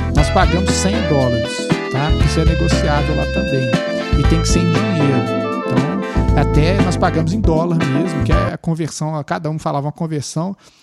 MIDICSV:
0, 0, Header, 1, 7, 480
1, 0, Start_track
1, 0, Key_signature, 0, "minor"
1, 0, Tempo, 509338
1, 162, Time_signature, 4, 2, 24, 8
1, 8000, End_track
2, 0, Start_track
2, 0, Title_t, "Harmonica"
2, 0, Program_c, 0, 22
2, 4499, Note_on_c, 0, 76, 91
2, 4800, Note_off_c, 0, 76, 0
2, 4819, Note_on_c, 0, 79, 79
2, 4971, Note_on_c, 0, 76, 80
2, 4985, Note_off_c, 0, 79, 0
2, 5140, Note_on_c, 0, 74, 73
2, 5154, Note_off_c, 0, 76, 0
2, 5301, Note_on_c, 0, 72, 67
2, 5315, Note_off_c, 0, 74, 0
2, 5458, Note_on_c, 0, 74, 72
2, 5472, Note_off_c, 0, 72, 0
2, 5625, Note_on_c, 0, 72, 78
2, 5639, Note_off_c, 0, 74, 0
2, 5766, Note_off_c, 0, 72, 0
2, 5772, Note_on_c, 0, 69, 98
2, 6697, Note_off_c, 0, 69, 0
2, 7846, Note_on_c, 0, 74, 71
2, 7967, Note_on_c, 0, 72, 74
2, 7981, Note_off_c, 0, 74, 0
2, 8000, Note_off_c, 0, 72, 0
2, 8000, End_track
3, 0, Start_track
3, 0, Title_t, "Lead electric guitar"
3, 0, Program_c, 1, 29
3, 176, Note_on_c, 1, 76, 101
3, 414, Note_on_c, 1, 71, 85
3, 416, Note_off_c, 1, 76, 0
3, 898, Note_on_c, 1, 74, 85
3, 902, Note_off_c, 1, 71, 0
3, 1337, Note_off_c, 1, 74, 0
3, 1365, Note_on_c, 1, 71, 80
3, 1610, Note_off_c, 1, 71, 0
3, 1617, Note_on_c, 1, 67, 85
3, 1856, Note_off_c, 1, 67, 0
3, 1861, Note_on_c, 1, 68, 74
3, 2095, Note_off_c, 1, 68, 0
3, 2099, Note_on_c, 1, 69, 82
3, 2330, Note_on_c, 1, 72, 85
3, 2337, Note_off_c, 1, 69, 0
3, 2569, Note_off_c, 1, 72, 0
3, 2572, Note_on_c, 1, 74, 89
3, 2805, Note_off_c, 1, 74, 0
3, 2808, Note_on_c, 1, 72, 89
3, 3532, Note_off_c, 1, 72, 0
3, 3536, Note_on_c, 1, 74, 86
3, 3775, Note_off_c, 1, 74, 0
3, 3777, Note_on_c, 1, 69, 72
3, 7330, Note_off_c, 1, 69, 0
3, 8000, End_track
4, 0, Start_track
4, 0, Title_t, "Clean electric guitar"
4, 0, Program_c, 2, 27
4, 163, Note_on_c, 2, 52, 72
4, 169, Note_on_c, 2, 59, 71
4, 170, Note_on_c, 2, 62, 77
4, 173, Note_on_c, 2, 68, 69
4, 313, Note_off_c, 2, 52, 0
4, 316, Note_off_c, 2, 59, 0
4, 317, Note_off_c, 2, 62, 0
4, 319, Note_off_c, 2, 68, 0
4, 636, Note_on_c, 2, 52, 67
4, 640, Note_on_c, 2, 59, 77
4, 646, Note_on_c, 2, 62, 67
4, 650, Note_on_c, 2, 68, 77
4, 790, Note_off_c, 2, 52, 0
4, 792, Note_off_c, 2, 59, 0
4, 795, Note_off_c, 2, 62, 0
4, 797, Note_off_c, 2, 68, 0
4, 874, Note_on_c, 2, 68, 49
4, 882, Note_on_c, 2, 62, 50
4, 894, Note_on_c, 2, 59, 39
4, 1029, Note_off_c, 2, 68, 0
4, 1033, Note_off_c, 2, 62, 0
4, 1039, Note_off_c, 2, 59, 0
4, 1600, Note_on_c, 2, 52, 78
4, 1603, Note_on_c, 2, 59, 77
4, 1608, Note_on_c, 2, 62, 85
4, 1613, Note_on_c, 2, 68, 88
4, 1752, Note_off_c, 2, 52, 0
4, 1753, Note_off_c, 2, 59, 0
4, 1756, Note_off_c, 2, 62, 0
4, 1758, Note_off_c, 2, 68, 0
4, 1838, Note_on_c, 2, 68, 53
4, 1849, Note_on_c, 2, 62, 44
4, 1858, Note_on_c, 2, 59, 39
4, 1991, Note_off_c, 2, 68, 0
4, 1996, Note_off_c, 2, 62, 0
4, 2001, Note_off_c, 2, 59, 0
4, 2076, Note_on_c, 2, 57, 65
4, 2080, Note_on_c, 2, 60, 74
4, 2087, Note_on_c, 2, 65, 71
4, 2229, Note_off_c, 2, 57, 0
4, 2231, Note_off_c, 2, 60, 0
4, 2235, Note_off_c, 2, 65, 0
4, 2551, Note_on_c, 2, 57, 72
4, 2556, Note_on_c, 2, 60, 78
4, 2563, Note_on_c, 2, 65, 70
4, 2707, Note_off_c, 2, 57, 0
4, 2710, Note_off_c, 2, 60, 0
4, 2713, Note_off_c, 2, 65, 0
4, 2786, Note_on_c, 2, 65, 56
4, 2805, Note_on_c, 2, 60, 41
4, 2945, Note_off_c, 2, 65, 0
4, 2954, Note_off_c, 2, 60, 0
4, 3514, Note_on_c, 2, 57, 79
4, 3518, Note_on_c, 2, 60, 83
4, 3523, Note_on_c, 2, 65, 81
4, 3668, Note_off_c, 2, 57, 0
4, 3670, Note_off_c, 2, 60, 0
4, 3673, Note_off_c, 2, 65, 0
4, 3751, Note_on_c, 2, 65, 43
4, 3769, Note_on_c, 2, 60, 40
4, 3907, Note_off_c, 2, 65, 0
4, 3916, Note_off_c, 2, 60, 0
4, 3993, Note_on_c, 2, 52, 70
4, 3999, Note_on_c, 2, 57, 67
4, 4003, Note_on_c, 2, 60, 74
4, 4004, Note_on_c, 2, 67, 73
4, 4148, Note_off_c, 2, 52, 0
4, 4151, Note_off_c, 2, 57, 0
4, 4153, Note_off_c, 2, 60, 0
4, 4153, Note_off_c, 2, 67, 0
4, 4472, Note_on_c, 2, 52, 80
4, 4476, Note_on_c, 2, 57, 80
4, 4482, Note_on_c, 2, 60, 85
4, 4487, Note_on_c, 2, 67, 85
4, 4627, Note_off_c, 2, 52, 0
4, 4630, Note_off_c, 2, 57, 0
4, 4632, Note_off_c, 2, 60, 0
4, 4635, Note_off_c, 2, 67, 0
4, 4716, Note_on_c, 2, 67, 58
4, 4723, Note_on_c, 2, 60, 54
4, 4732, Note_on_c, 2, 57, 45
4, 4869, Note_off_c, 2, 67, 0
4, 4873, Note_off_c, 2, 60, 0
4, 4877, Note_off_c, 2, 57, 0
4, 5432, Note_on_c, 2, 52, 88
4, 5440, Note_on_c, 2, 57, 89
4, 5444, Note_on_c, 2, 60, 89
4, 5446, Note_on_c, 2, 67, 93
4, 5587, Note_off_c, 2, 52, 0
4, 5591, Note_off_c, 2, 57, 0
4, 5593, Note_off_c, 2, 60, 0
4, 5594, Note_off_c, 2, 67, 0
4, 5675, Note_on_c, 2, 67, 54
4, 5688, Note_on_c, 2, 60, 56
4, 5694, Note_on_c, 2, 57, 43
4, 5829, Note_off_c, 2, 67, 0
4, 5835, Note_off_c, 2, 60, 0
4, 5838, Note_off_c, 2, 57, 0
4, 6396, Note_on_c, 2, 52, 80
4, 6401, Note_on_c, 2, 57, 90
4, 6405, Note_on_c, 2, 60, 92
4, 6407, Note_on_c, 2, 67, 100
4, 6549, Note_off_c, 2, 52, 0
4, 6551, Note_off_c, 2, 57, 0
4, 6554, Note_off_c, 2, 60, 0
4, 6554, Note_off_c, 2, 67, 0
4, 6635, Note_on_c, 2, 67, 53
4, 6641, Note_on_c, 2, 60, 50
4, 6649, Note_on_c, 2, 57, 46
4, 6789, Note_off_c, 2, 67, 0
4, 6791, Note_off_c, 2, 60, 0
4, 6796, Note_off_c, 2, 57, 0
4, 7352, Note_on_c, 2, 52, 74
4, 7358, Note_on_c, 2, 57, 89
4, 7361, Note_on_c, 2, 60, 99
4, 7366, Note_on_c, 2, 67, 104
4, 7507, Note_off_c, 2, 52, 0
4, 7510, Note_off_c, 2, 57, 0
4, 7511, Note_off_c, 2, 60, 0
4, 7514, Note_off_c, 2, 67, 0
4, 7587, Note_on_c, 2, 67, 52
4, 7598, Note_on_c, 2, 60, 53
4, 7606, Note_on_c, 2, 57, 43
4, 7744, Note_off_c, 2, 67, 0
4, 7750, Note_off_c, 2, 60, 0
4, 7753, Note_off_c, 2, 57, 0
4, 7828, Note_on_c, 2, 52, 63
4, 7833, Note_on_c, 2, 57, 65
4, 7835, Note_on_c, 2, 60, 72
4, 7840, Note_on_c, 2, 67, 68
4, 7985, Note_off_c, 2, 52, 0
4, 7987, Note_off_c, 2, 57, 0
4, 7988, Note_off_c, 2, 60, 0
4, 7991, Note_off_c, 2, 67, 0
4, 8000, End_track
5, 0, Start_track
5, 0, Title_t, "Reed electric piano"
5, 0, Program_c, 3, 4
5, 0, Note_on_c, 3, 55, 82
5, 0, Note_on_c, 3, 59, 75
5, 0, Note_on_c, 3, 60, 69
5, 0, Note_on_c, 3, 64, 90
5, 158, Note_off_c, 3, 55, 0
5, 159, Note_off_c, 3, 60, 0
5, 160, Note_off_c, 3, 59, 0
5, 160, Note_off_c, 3, 64, 0
5, 400, Note_on_c, 3, 56, 64
5, 402, Note_on_c, 3, 59, 58
5, 404, Note_on_c, 3, 62, 55
5, 405, Note_on_c, 3, 64, 65
5, 835, Note_off_c, 3, 56, 0
5, 836, Note_off_c, 3, 59, 0
5, 837, Note_off_c, 3, 62, 0
5, 838, Note_off_c, 3, 64, 0
5, 877, Note_on_c, 3, 64, 82
5, 879, Note_on_c, 3, 59, 66
5, 880, Note_on_c, 3, 56, 67
5, 883, Note_on_c, 3, 62, 62
5, 1421, Note_off_c, 3, 64, 0
5, 1422, Note_off_c, 3, 59, 0
5, 1423, Note_off_c, 3, 56, 0
5, 1425, Note_off_c, 3, 62, 0
5, 1494, Note_on_c, 3, 59, 56
5, 1495, Note_on_c, 3, 56, 61
5, 1495, Note_on_c, 3, 64, 72
5, 1496, Note_on_c, 3, 62, 55
5, 1919, Note_off_c, 3, 56, 0
5, 1919, Note_off_c, 3, 59, 0
5, 1919, Note_off_c, 3, 64, 0
5, 1920, Note_off_c, 3, 62, 0
5, 1969, Note_on_c, 3, 56, 66
5, 1969, Note_on_c, 3, 59, 60
5, 1971, Note_on_c, 3, 64, 69
5, 1974, Note_on_c, 3, 62, 61
5, 2081, Note_off_c, 3, 56, 0
5, 2081, Note_off_c, 3, 59, 0
5, 2082, Note_off_c, 3, 64, 0
5, 2083, Note_off_c, 3, 62, 0
5, 2558, Note_on_c, 3, 60, 63
5, 2560, Note_on_c, 3, 53, 62
5, 2561, Note_on_c, 3, 57, 54
5, 2563, Note_on_c, 3, 64, 74
5, 3102, Note_off_c, 3, 53, 0
5, 3102, Note_off_c, 3, 60, 0
5, 3103, Note_off_c, 3, 57, 0
5, 3104, Note_off_c, 3, 64, 0
5, 3162, Note_on_c, 3, 53, 68
5, 3162, Note_on_c, 3, 57, 64
5, 3165, Note_on_c, 3, 60, 65
5, 3166, Note_on_c, 3, 64, 70
5, 3592, Note_off_c, 3, 57, 0
5, 3593, Note_off_c, 3, 53, 0
5, 3594, Note_off_c, 3, 60, 0
5, 3595, Note_off_c, 3, 64, 0
5, 3643, Note_on_c, 3, 53, 66
5, 3645, Note_on_c, 3, 57, 66
5, 3645, Note_on_c, 3, 64, 69
5, 3646, Note_on_c, 3, 60, 59
5, 3997, Note_off_c, 3, 53, 0
5, 3998, Note_off_c, 3, 57, 0
5, 3998, Note_off_c, 3, 64, 0
5, 3999, Note_off_c, 3, 60, 0
5, 4230, Note_on_c, 3, 59, 64
5, 4231, Note_on_c, 3, 60, 57
5, 4231, Note_on_c, 3, 64, 67
5, 4232, Note_on_c, 3, 55, 68
5, 4669, Note_off_c, 3, 59, 0
5, 4670, Note_off_c, 3, 55, 0
5, 4670, Note_off_c, 3, 60, 0
5, 4670, Note_off_c, 3, 64, 0
5, 4712, Note_on_c, 3, 59, 83
5, 4713, Note_on_c, 3, 60, 85
5, 4715, Note_on_c, 3, 64, 102
5, 4717, Note_on_c, 3, 55, 85
5, 5258, Note_off_c, 3, 59, 0
5, 5259, Note_off_c, 3, 60, 0
5, 5260, Note_off_c, 3, 64, 0
5, 5261, Note_off_c, 3, 55, 0
5, 5332, Note_on_c, 3, 55, 78
5, 5335, Note_on_c, 3, 59, 71
5, 5335, Note_on_c, 3, 64, 80
5, 5337, Note_on_c, 3, 60, 67
5, 5757, Note_off_c, 3, 55, 0
5, 5759, Note_off_c, 3, 59, 0
5, 5759, Note_off_c, 3, 64, 0
5, 5760, Note_off_c, 3, 60, 0
5, 5798, Note_on_c, 3, 64, 86
5, 5800, Note_on_c, 3, 55, 79
5, 5801, Note_on_c, 3, 60, 70
5, 5802, Note_on_c, 3, 59, 72
5, 6337, Note_off_c, 3, 64, 0
5, 6338, Note_off_c, 3, 55, 0
5, 6338, Note_off_c, 3, 60, 0
5, 6339, Note_off_c, 3, 59, 0
5, 6399, Note_on_c, 3, 59, 79
5, 6402, Note_on_c, 3, 60, 75
5, 6403, Note_on_c, 3, 55, 72
5, 6404, Note_on_c, 3, 64, 84
5, 6942, Note_off_c, 3, 59, 0
5, 6943, Note_off_c, 3, 55, 0
5, 6943, Note_off_c, 3, 60, 0
5, 6944, Note_off_c, 3, 64, 0
5, 7009, Note_on_c, 3, 59, 75
5, 7011, Note_on_c, 3, 60, 72
5, 7012, Note_on_c, 3, 55, 80
5, 7013, Note_on_c, 3, 64, 86
5, 7435, Note_off_c, 3, 59, 0
5, 7436, Note_off_c, 3, 60, 0
5, 7437, Note_off_c, 3, 55, 0
5, 7438, Note_off_c, 3, 64, 0
5, 7490, Note_on_c, 3, 60, 69
5, 7491, Note_on_c, 3, 55, 73
5, 7493, Note_on_c, 3, 59, 74
5, 7493, Note_on_c, 3, 64, 91
5, 7840, Note_off_c, 3, 60, 0
5, 7841, Note_off_c, 3, 55, 0
5, 7842, Note_off_c, 3, 59, 0
5, 7842, Note_off_c, 3, 64, 0
5, 8000, End_track
6, 0, Start_track
6, 0, Title_t, "Fingered electric bass"
6, 0, Program_c, 4, 33
6, 0, Note_on_c, 4, 28, 73
6, 131, Note_off_c, 4, 28, 0
6, 161, Note_on_c, 4, 28, 87
6, 387, Note_off_c, 4, 28, 0
6, 398, Note_on_c, 4, 40, 83
6, 1322, Note_off_c, 4, 40, 0
6, 1968, Note_on_c, 4, 28, 79
6, 2073, Note_off_c, 4, 28, 0
6, 2078, Note_on_c, 4, 38, 99
6, 2305, Note_off_c, 4, 38, 0
6, 2323, Note_on_c, 4, 36, 91
6, 3244, Note_off_c, 4, 36, 0
6, 3890, Note_on_c, 4, 35, 92
6, 3994, Note_off_c, 4, 35, 0
6, 3998, Note_on_c, 4, 33, 97
6, 4225, Note_off_c, 4, 33, 0
6, 4240, Note_on_c, 4, 45, 87
6, 5162, Note_off_c, 4, 45, 0
6, 5807, Note_on_c, 4, 33, 83
6, 5912, Note_off_c, 4, 33, 0
6, 5918, Note_on_c, 4, 33, 98
6, 6144, Note_off_c, 4, 33, 0
6, 6159, Note_on_c, 4, 31, 93
6, 7082, Note_off_c, 4, 31, 0
6, 7734, Note_on_c, 4, 45, 87
6, 7836, Note_off_c, 4, 45, 0
6, 7841, Note_on_c, 4, 45, 87
6, 8000, Note_off_c, 4, 45, 0
6, 8000, End_track
7, 0, Start_track
7, 0, Title_t, "Drums"
7, 160, Note_on_c, 9, 42, 76
7, 163, Note_on_c, 9, 36, 99
7, 254, Note_off_c, 9, 42, 0
7, 258, Note_off_c, 9, 36, 0
7, 402, Note_on_c, 9, 42, 55
7, 403, Note_on_c, 9, 36, 83
7, 496, Note_off_c, 9, 42, 0
7, 497, Note_off_c, 9, 36, 0
7, 535, Note_on_c, 9, 42, 37
7, 542, Note_on_c, 9, 38, 32
7, 629, Note_off_c, 9, 42, 0
7, 636, Note_off_c, 9, 38, 0
7, 646, Note_on_c, 9, 42, 76
7, 654, Note_on_c, 9, 38, 91
7, 740, Note_off_c, 9, 42, 0
7, 748, Note_off_c, 9, 38, 0
7, 887, Note_on_c, 9, 42, 53
7, 982, Note_off_c, 9, 42, 0
7, 1020, Note_on_c, 9, 42, 35
7, 1114, Note_off_c, 9, 42, 0
7, 1133, Note_on_c, 9, 42, 77
7, 1227, Note_off_c, 9, 42, 0
7, 1258, Note_on_c, 9, 42, 35
7, 1352, Note_off_c, 9, 42, 0
7, 1369, Note_on_c, 9, 42, 51
7, 1463, Note_off_c, 9, 42, 0
7, 1608, Note_on_c, 9, 42, 73
7, 1616, Note_on_c, 9, 38, 102
7, 1702, Note_off_c, 9, 42, 0
7, 1710, Note_off_c, 9, 38, 0
7, 1738, Note_on_c, 9, 42, 34
7, 1832, Note_off_c, 9, 42, 0
7, 1849, Note_on_c, 9, 46, 71
7, 1943, Note_off_c, 9, 46, 0
7, 1972, Note_on_c, 9, 36, 76
7, 2066, Note_off_c, 9, 36, 0
7, 2080, Note_on_c, 9, 42, 72
7, 2082, Note_on_c, 9, 36, 91
7, 2174, Note_off_c, 9, 42, 0
7, 2176, Note_off_c, 9, 36, 0
7, 2212, Note_on_c, 9, 42, 37
7, 2306, Note_off_c, 9, 42, 0
7, 2319, Note_on_c, 9, 42, 57
7, 2321, Note_on_c, 9, 36, 79
7, 2413, Note_off_c, 9, 42, 0
7, 2415, Note_off_c, 9, 36, 0
7, 2562, Note_on_c, 9, 42, 79
7, 2569, Note_on_c, 9, 38, 96
7, 2656, Note_off_c, 9, 42, 0
7, 2663, Note_off_c, 9, 38, 0
7, 2690, Note_on_c, 9, 42, 40
7, 2785, Note_off_c, 9, 42, 0
7, 2797, Note_on_c, 9, 42, 60
7, 2804, Note_on_c, 9, 38, 28
7, 2891, Note_off_c, 9, 42, 0
7, 2899, Note_off_c, 9, 38, 0
7, 2926, Note_on_c, 9, 42, 36
7, 3020, Note_off_c, 9, 42, 0
7, 3035, Note_on_c, 9, 42, 80
7, 3130, Note_off_c, 9, 42, 0
7, 3276, Note_on_c, 9, 42, 56
7, 3370, Note_off_c, 9, 42, 0
7, 3407, Note_on_c, 9, 42, 38
7, 3501, Note_off_c, 9, 42, 0
7, 3516, Note_on_c, 9, 42, 79
7, 3523, Note_on_c, 9, 38, 97
7, 3610, Note_off_c, 9, 42, 0
7, 3617, Note_off_c, 9, 38, 0
7, 3657, Note_on_c, 9, 38, 30
7, 3751, Note_off_c, 9, 38, 0
7, 3763, Note_on_c, 9, 46, 72
7, 3857, Note_off_c, 9, 46, 0
7, 3890, Note_on_c, 9, 36, 74
7, 3985, Note_off_c, 9, 36, 0
7, 4000, Note_on_c, 9, 42, 75
7, 4002, Note_on_c, 9, 36, 94
7, 4094, Note_off_c, 9, 42, 0
7, 4096, Note_off_c, 9, 36, 0
7, 4242, Note_on_c, 9, 36, 71
7, 4243, Note_on_c, 9, 42, 57
7, 4336, Note_off_c, 9, 36, 0
7, 4337, Note_off_c, 9, 42, 0
7, 4373, Note_on_c, 9, 42, 36
7, 4467, Note_off_c, 9, 42, 0
7, 4481, Note_on_c, 9, 42, 74
7, 4489, Note_on_c, 9, 38, 102
7, 4576, Note_off_c, 9, 42, 0
7, 4583, Note_off_c, 9, 38, 0
7, 4719, Note_on_c, 9, 42, 50
7, 4813, Note_off_c, 9, 42, 0
7, 4852, Note_on_c, 9, 42, 34
7, 4946, Note_off_c, 9, 42, 0
7, 4959, Note_on_c, 9, 42, 86
7, 5054, Note_off_c, 9, 42, 0
7, 5091, Note_on_c, 9, 42, 35
7, 5185, Note_off_c, 9, 42, 0
7, 5203, Note_on_c, 9, 42, 52
7, 5298, Note_off_c, 9, 42, 0
7, 5439, Note_on_c, 9, 42, 71
7, 5446, Note_on_c, 9, 38, 106
7, 5533, Note_off_c, 9, 42, 0
7, 5541, Note_off_c, 9, 38, 0
7, 5571, Note_on_c, 9, 42, 32
7, 5665, Note_off_c, 9, 42, 0
7, 5683, Note_on_c, 9, 46, 69
7, 5777, Note_off_c, 9, 46, 0
7, 5810, Note_on_c, 9, 36, 72
7, 5904, Note_off_c, 9, 36, 0
7, 5921, Note_on_c, 9, 42, 68
7, 5922, Note_on_c, 9, 36, 91
7, 6015, Note_off_c, 9, 42, 0
7, 6016, Note_off_c, 9, 36, 0
7, 6049, Note_on_c, 9, 42, 34
7, 6143, Note_off_c, 9, 42, 0
7, 6163, Note_on_c, 9, 36, 73
7, 6163, Note_on_c, 9, 42, 61
7, 6257, Note_off_c, 9, 36, 0
7, 6257, Note_off_c, 9, 42, 0
7, 6403, Note_on_c, 9, 42, 76
7, 6411, Note_on_c, 9, 38, 108
7, 6497, Note_off_c, 9, 42, 0
7, 6505, Note_off_c, 9, 38, 0
7, 6534, Note_on_c, 9, 42, 39
7, 6628, Note_off_c, 9, 42, 0
7, 6647, Note_on_c, 9, 42, 58
7, 6741, Note_off_c, 9, 42, 0
7, 6778, Note_on_c, 9, 42, 39
7, 6872, Note_off_c, 9, 42, 0
7, 6890, Note_on_c, 9, 42, 81
7, 6984, Note_off_c, 9, 42, 0
7, 7014, Note_on_c, 9, 36, 72
7, 7108, Note_off_c, 9, 36, 0
7, 7131, Note_on_c, 9, 42, 60
7, 7225, Note_off_c, 9, 42, 0
7, 7255, Note_on_c, 9, 42, 37
7, 7349, Note_off_c, 9, 42, 0
7, 7365, Note_on_c, 9, 42, 76
7, 7372, Note_on_c, 9, 38, 98
7, 7459, Note_off_c, 9, 42, 0
7, 7467, Note_off_c, 9, 38, 0
7, 7604, Note_on_c, 9, 46, 66
7, 7698, Note_off_c, 9, 46, 0
7, 7843, Note_on_c, 9, 36, 96
7, 7844, Note_on_c, 9, 42, 75
7, 7937, Note_off_c, 9, 36, 0
7, 7938, Note_off_c, 9, 42, 0
7, 8000, End_track
0, 0, End_of_file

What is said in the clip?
Nós pagamos 100 dólares, tá? porque isso é negociável lá também. E tem que ser em dinheiro. Então, até nós pagamos em dólar mesmo, que é a conversão, cada um falava uma conversão,